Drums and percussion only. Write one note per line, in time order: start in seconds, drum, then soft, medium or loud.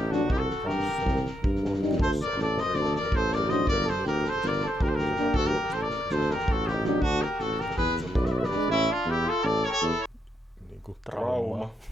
0.12 snare soft
0.30 kick medium
0.50 snare soft
0.69 snare soft
0.79 snare soft
0.88 snare soft
0.98 snare soft
1.06 kick medium
1.06 snare soft
1.16 snare soft
1.26 snare soft
1.44 kick medium
1.56 snare soft
1.65 snare soft
1.74 snare soft
1.82 snare soft
1.91 snare soft
2.00 kick medium
2.21 snare soft
2.39 snare soft
2.57 snare soft
2.74 snare soft
2.84 snare soft
2.95 snare soft
3.03 snare soft
3.12 kick medium
3.32 snare soft
3.49 snare soft
3.67 kick medium
3.87 snare soft
4.06 snare soft
4.25 snare soft
4.44 snare soft
4.52 snare soft
4.60 snare soft
4.80 kick medium
4.99 snare soft
5.16 snare soft
5.34 kick medium
5.53 snare soft
5.69 snare soft
5.90 snare soft
6.10 snare soft
6.21 snare soft
6.30 snare soft
6.39 snare soft
6.48 kick medium
6.68 snare soft
6.84 snare soft
7.02 kick medium
7.22 snare soft
7.40 snare soft
7.61 snare soft
7.70 snare soft
7.77 kick medium
7.77 snare soft
7.89 snare soft
8.00 snare soft
8.06 snare soft
8.15 kick medium
8.25 snare soft
8.44 snare soft
8.51 snare soft